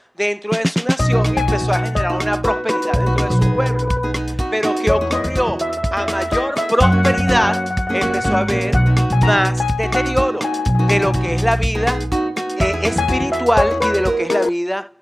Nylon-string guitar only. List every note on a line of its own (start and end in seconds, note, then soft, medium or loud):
1.12 1.19 B3 medium
1.12 1.19 D#4 medium
1.12 1.20 F#4 medium
1.25 1.40 B3 medium
1.25 1.40 D#4 medium
1.25 1.40 G#4 medium
1.48 1.85 B3 medium
1.48 1.86 D#4 medium
1.48 1.85 F#4 medium
2.10 2.17 B3 medium
2.10 2.17 D#4 medium
2.10 2.17 F#4 medium
2.20 2.36 B3 medium
2.20 2.36 D#4 medium
2.20 2.36 F#4 medium
2.44 2.60 B3 medium
2.44 2.60 D#4 medium
2.44 2.60 F#4 medium
2.69 2.92 B3 medium
2.69 2.92 D#4 medium
2.69 2.92 F#4 medium
3.06 3.14 B3 medium
3.06 3.14 D#4 medium
3.06 3.13 F#4 medium
3.18 3.33 B3 medium
3.18 3.33 D#4 medium
3.18 3.33 F#4 medium
3.41 3.79 B3 medium
3.41 3.79 D#4 medium
3.41 3.79 G#4 medium
4.03 4.10 B3 medium
4.03 4.10 D#4 medium
4.03 4.10 G#4 medium
4.16 4.31 B3 medium
4.16 4.31 D#4 medium
4.16 4.31 G#4 medium
4.39 4.54 B3 medium
4.39 4.54 D#4 medium
4.39 4.54 F#4 medium
4.64 4.86 B3 medium
4.64 4.86 D#4 medium
4.64 4.86 F#4 medium
5.01 5.08 B3 medium
5.01 5.08 E4 medium
5.01 5.07 G#4 medium
5.11 5.27 B3 medium
5.11 5.27 E4 medium
5.11 5.27 G#4 medium
5.36 5.73 B3 medium
5.36 5.73 E4 medium
5.36 5.73 F#4 medium
5.97 6.04 B3 medium
5.97 6.04 E4 medium
5.97 6.04 G#4 medium
6.08 6.23 B3 medium
6.08 6.24 E4 medium
6.08 6.23 G#4 medium
6.31 6.47 B3 medium
6.31 6.47 E4 medium
6.31 6.47 G#4 medium
6.55 6.78 B3 medium
6.55 6.78 E4 medium
6.55 6.78 G#4 medium
6.92 7.00 A#3 medium
6.92 7.00 C#4 medium
6.92 7.00 F#4 medium
7.04 7.19 A#3 medium
7.04 7.19 C#4 medium
7.04 7.20 F#4 medium
7.28 7.65 A#3 medium
7.28 7.65 C#4 medium
7.28 7.66 F#4 medium
7.89 7.96 A#3 medium
7.89 7.97 C#4 medium
7.89 7.97 G#4 medium
8.01 8.16 A#3 medium
8.01 8.16 C#4 medium
8.01 8.16 F#4 medium
8.24 8.40 A#3 medium
8.24 8.40 C#4 medium
8.24 8.40 F#4 medium
8.50 8.72 A#3 medium
8.50 8.72 C#4 medium
8.50 8.72 F#4 medium
8.86 8.93 B3 medium
8.86 8.93 D#4 medium
8.86 8.93 F#4 medium
8.98 9.13 B3 medium
8.98 9.13 D#4 medium
8.98 9.13 F#4 medium
9.22 9.59 B3 medium
9.22 9.59 D#4 medium
9.22 9.59 F#4 medium
9.83 9.90 B3 medium
9.83 9.90 D#4 medium
9.83 9.90 F#4 medium
9.93 10.09 B3 medium
9.93 10.09 D#4 medium
9.93 10.09 F#4 medium
10.17 10.33 B3 medium
10.17 10.33 D#4 medium
10.17 10.33 F#4 medium
10.41 10.64 B3 medium
10.41 10.64 D#4 medium
10.41 10.64 F#4 medium
10.79 10.86 B3 medium
10.79 10.86 D#4 medium
10.79 10.86 F#4 medium
10.91 11.06 B3 medium
10.91 11.06 D#4 medium
10.91 11.06 F#4 medium
11.14 11.51 B3 medium
11.14 11.52 D#4 medium
11.14 11.52 F#4 medium
11.75 11.82 B3 medium
11.75 11.82 D#4 medium
11.75 11.82 G#4 medium
11.87 12.02 B3 medium
11.87 12.02 D#4 medium
11.87 12.03 G#4 medium
12.12 12.27 B3 medium
12.12 12.27 D#4 medium
12.12 12.27 F#4 medium
12.36 12.58 B3 medium
12.36 12.58 D#4 medium
12.36 12.58 F#4 medium
12.73 12.80 B3 medium
12.73 12.80 E4 medium
12.73 12.80 G#4 medium
12.85 13.00 B3 medium
12.85 13.00 E4 medium
12.85 13.00 G#4 medium
13.08 13.46 B3 medium
13.08 13.45 E4 medium
13.08 13.45 F#4 medium
13.70 13.77 B3 medium
13.70 13.77 E4 medium
13.70 13.77 G#4 medium
13.82 13.97 B3 medium
13.82 13.97 E4 medium
13.82 13.97 G#4 medium
14.06 14.21 B3 medium
14.06 14.21 E4 medium
14.06 14.21 A#4 medium
14.30 14.49 B3 medium
14.30 14.49 E4 medium
14.30 14.49 G#4 medium